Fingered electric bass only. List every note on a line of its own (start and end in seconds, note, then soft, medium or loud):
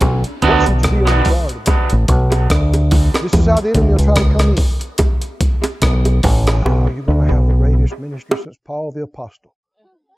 0.02 0.22 B1 loud
0.43 0.64 D2 loud
0.68 1.21 B1 medium
1.92 2.08 A1 medium
2.09 2.46 B1 medium
2.51 3.09 D2 medium
3.34 3.54 E2 loud
3.75 3.96 D2 loud
3.99 4.52 C#2 medium
5.82 6.20 B1 loud
6.24 6.61 A1 medium
6.66 6.86 B1 loud
7.08 7.28 D2 loud
7.31 7.84 B1 medium